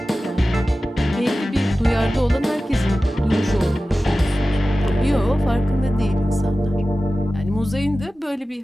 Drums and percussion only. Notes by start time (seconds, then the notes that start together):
0.08 snare, tambourine
0.25 closed hi-hat
0.38 kick, closed hi-hat
0.54 closed hi-hat
0.68 kick, closed hi-hat
0.97 snare, closed hi-hat
1.13 closed hi-hat
1.27 snare, tambourine
1.42 closed hi-hat
1.55 open hi-hat
1.71 closed hi-hat
1.85 kick, closed hi-hat
2.01 closed hi-hat
2.14 closed hi-hat
2.30 kick, closed hi-hat
2.44 snare, tambourine
2.73 closed hi-hat
2.89 closed hi-hat
3.02 kick, snare
3.32 snare
3.48 snare
3.61 snare, tambourine
3.91 snare
4.06 snare
4.19 kick, crash, tambourine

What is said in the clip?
yani belli bir duyarlı olan herkesin duymuş olduğunu düşünüyorsunuz. Evet. Yok farkında değil insanlar. Yani mozaiğin de böyle bir